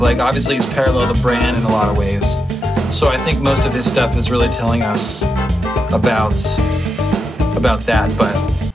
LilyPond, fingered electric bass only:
\new Staff \with { instrumentName = "Fingered electric bass" } { \clef bass \time 4/4 \key f \major \tempo 4 = 110 c,16 r16 bes,,16 r8. g,,8 c16 r8 c16 r16 c,16 f,,16 g,,16 | f,,8 r16 g,,16 f,,8 r8. a,,8 r8 c,16 f,,16 g,,16 | f,,16 r16 f,,16 r8. c,8 f,16 r8 f,16 r16 f,,16 f,,16 g,,16 | f,,8 r16 g,,16 r8 a,,8 r8 g,,8 r16 f,,16 f,,16 g,,16 | }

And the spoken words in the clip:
Like obviously he's parallel to Bran in a lot of ways. So I think most of his stuff is really telling us about about that. But